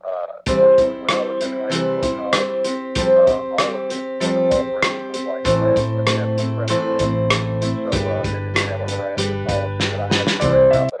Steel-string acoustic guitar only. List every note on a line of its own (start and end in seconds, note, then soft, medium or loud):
0.46 0.78 C3 medium
0.46 0.78 E3 medium
0.46 0.78 G3 medium
0.46 0.78 C4 medium
0.46 0.77 E4 medium
0.46 0.77 C5 medium
0.78 1.08 G3 soft
0.78 1.09 C4 soft
0.78 1.09 E4 soft
0.78 1.09 C5 medium
1.09 1.40 G3 medium
1.09 1.41 C4 medium
1.09 1.40 E4 medium
1.09 1.39 C5 medium
1.40 1.69 G3 soft
1.40 1.70 C4 soft
1.40 1.70 E4 medium
1.40 1.69 C5 medium
1.69 2.02 C3 medium
1.69 2.02 E3 medium
1.69 2.02 G3 medium
1.69 2.02 C4 medium
1.69 2.02 E4 medium
1.69 2.01 C5 medium
2.02 2.32 G3 soft
2.02 2.33 C4 soft
2.02 2.34 E4 soft
2.02 2.34 C5 medium
2.33 2.65 G3 medium
2.33 2.65 C4 medium
2.33 2.65 E4 medium
2.33 2.63 C5 medium
2.65 2.95 C4 soft
2.65 2.95 G4 soft
2.65 2.96 C5 medium
2.95 3.27 F3 medium
2.95 3.27 G3 medium
2.95 3.27 C4 medium
2.95 3.26 G4 medium
2.95 3.25 C5 medium
3.26 3.57 C4 soft
3.26 3.58 G4 soft
3.26 3.58 C5 medium
3.58 3.89 G3 medium
3.58 3.89 C4 medium
3.58 3.90 G4 medium
3.58 3.88 C5 medium
3.90 4.19 C4 soft
3.90 4.20 G4 soft
3.90 4.19 C5 medium
4.20 4.52 F3 medium
4.20 4.52 G3 medium
4.20 4.52 C4 medium
4.20 4.52 G4 medium
4.20 4.50 C5 medium
4.51 4.82 C4 soft
4.51 4.82 G4 medium
4.51 4.83 C5 medium
4.82 5.14 G3 medium
4.82 5.14 C4 medium
4.82 5.14 G4 medium
4.82 5.13 C5 medium
5.14 5.44 C4 soft
5.14 5.45 G4 soft
5.14 5.44 C5 medium
5.44 5.76 A2 medium
5.44 5.76 E3 medium
5.44 5.76 A3 medium
5.44 5.76 C4 medium
5.44 5.75 E4 medium
5.44 5.75 C5 medium
5.76 6.05 A3 soft
5.76 6.05 C4 soft
5.76 6.06 E4 soft
5.76 6.07 C5 soft
6.06 6.38 A3 medium
6.06 6.38 C4 medium
6.06 6.37 E4 medium
6.06 6.36 C5 medium
6.37 6.68 A3 soft
6.37 6.68 C4 soft
6.37 6.69 E4 soft
6.37 6.69 C5 medium
6.69 7.00 A2 medium
6.69 7.00 E3 medium
6.69 7.01 A3 medium
6.69 7.00 C4 medium
6.69 7.00 E4 loud
6.69 6.99 C5 medium
7.00 7.28 A3 soft
7.00 7.29 C4 medium
7.00 7.30 E4 medium
7.00 7.30 C5 medium
7.30 7.62 A3 medium
7.30 7.62 C4 medium
7.30 7.61 E4 medium
7.30 7.60 C5 medium
7.61 7.91 A3 soft
7.61 7.92 C4 soft
7.61 7.92 E4 medium
7.61 7.93 C5 medium
7.91 8.24 G3 medium
7.91 8.24 D4 medium
7.91 8.23 G4 medium
7.91 8.22 B4 medium
8.23 8.53 D4 soft
8.23 8.54 G4 soft
8.23 8.54 B4 soft
8.54 8.86 G3 medium
8.54 8.86 D4 medium
8.54 8.86 G4 medium
8.54 8.85 B4 medium
8.86 9.17 D4 soft
8.86 9.17 G4 medium
8.86 9.17 B4 medium
9.17 9.49 G3 medium
9.17 9.49 D4 medium
9.17 9.48 G4 medium
9.17 9.47 B4 medium
9.48 9.79 D4 soft
9.48 9.80 G4 medium
9.48 9.80 B4 medium
9.80 10.11 G3 medium
9.80 10.10 D4 medium
9.80 10.10 G4 medium
9.80 10.09 B4 medium
10.10 10.41 D4 soft
10.10 10.42 G4 medium
10.10 10.42 B4 medium
10.41 10.73 C3 medium
10.41 10.73 E3 medium
10.41 10.73 G3 medium
10.41 10.73 C4 medium
10.41 10.73 E4 medium
10.41 10.72 C5 medium
10.73 10.90 G3 soft
10.73 10.90 C4 soft
10.73 10.90 E4 soft
10.73 10.90 C5 medium